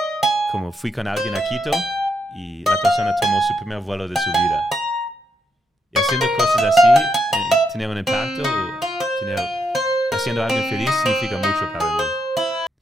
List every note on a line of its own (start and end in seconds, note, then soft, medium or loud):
0.00 0.20 D#5 medium
0.23 0.58 G#5 medium
1.17 1.35 C5 medium
1.36 1.70 E5 medium
1.73 2.07 G5 loud
2.66 2.84 D#5 medium
2.85 3.20 F5 medium
3.22 3.57 G#5 loud
4.16 4.34 G5 medium
4.34 4.69 G#5 medium
4.72 5.06 A#5 medium
5.96 6.08 C#5 medium
6.09 6.21 C5 medium
6.21 6.39 A#4 medium
6.39 6.58 D#5 loud
6.58 6.76 E5 medium
6.77 6.95 F5 loud
6.96 7.14 G5 medium
7.14 7.32 G#5 loud
7.33 7.51 A#5 loud
7.51 7.63 E5 medium
8.07 8.43 C4 medium
8.44 8.81 D#4 medium
8.82 9.00 F4 medium
9.00 9.37 C5 medium
9.37 9.74 F4 medium
9.75 10.11 C5 medium
10.12 10.48 A#4 medium
10.49 10.86 C4 medium
10.87 11.05 D#4 medium
11.06 11.42 C4 medium
11.43 11.79 D#4 medium
11.80 11.98 G#4 medium
11.99 12.35 C5 medium
12.37 12.67 E4 medium